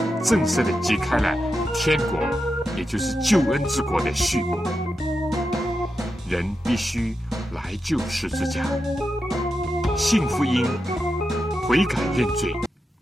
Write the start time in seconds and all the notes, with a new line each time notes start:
Already playing: A#2 F#3 C#4 E4 A#4
0.20 F#4
0.31 F2 F3 A3 D#4, kick, open hi-hat
0.53 F4, snare
0.64 snare, closed hi-hat
0.85 F#4, open hi-hat
0.97 C2, kick, open hi-hat
1.12 D4
1.19 D#4, kick, ride
1.31 B1
1.52 F4, snare, open hi-hat
1.65 A#1 A#4, kick, open hi-hat
1.98 snare, closed hi-hat
2.20 A#3 C#4 G#4 C5
2.31 C#2, kick, open hi-hat
2.65 A1, snare, closed hi-hat
2.99 A#1 C4, kick, open hi-hat
3.32 C#4, snare, closed hi-hat
3.52 G#1, open hi-hat
3.64 C#2 G#4, kick, open hi-hat
3.88 F#4
3.98 F4, snare, closed hi-hat
4.20 F4, kick, open hi-hat
4.32 F2 F4, kick, open hi-hat
4.53 G#4
4.65 F#4, snare, closed hi-hat
4.86 F4
4.98 C#2 D#4, kick, open hi-hat
5.32 F4, snare, closed hi-hat
5.52 C#2 F4, snare, ride
5.65 A#1
5.98 snare, closed hi-hat
6.18 A1, open hi-hat
6.31 F1, kick, open hi-hat
6.65 snare, closed hi-hat
6.97 A#1, kick, open hi-hat
7.31 snare, closed hi-hat
7.64 F1, kick, open hi-hat
7.98 snare, closed hi-hat
8.31 D#2 C4, kick, open hi-hat
8.55 C4
8.64 C#4, snare, closed hi-hat
8.84 open hi-hat
8.97 A#1 G#4, kick, open hi-hat
9.22 F#4
9.30 C#2, snare, closed hi-hat
9.34 F4
9.51 open hi-hat
9.63 D#2, kick, open hi-hat
9.67 F4
9.84 kick, ride
9.88 G#4
10.18 C#2, open hi-hat
10.22 G#4
10.30 F#2 F#4, kick, open hi-hat
10.56 A#4
10.64 G#4, snare, closed hi-hat
10.84 snare, open hi-hat
10.88 F#4
10.96 D#2 E4 F4, kick, open hi-hat
11.21 G#4
11.29 snare, closed hi-hat
11.50 F#4, open hi-hat
11.62 A#1, kick, open hi-hat
11.87 G#4
11.96 D#3 F#3 C#4 F4 F#4, snare, closed hi-hat
12.17 G#4, open hi-hat
12.29 A#1, kick, open hi-hat
12.54 F4
12.62 snare, closed hi-hat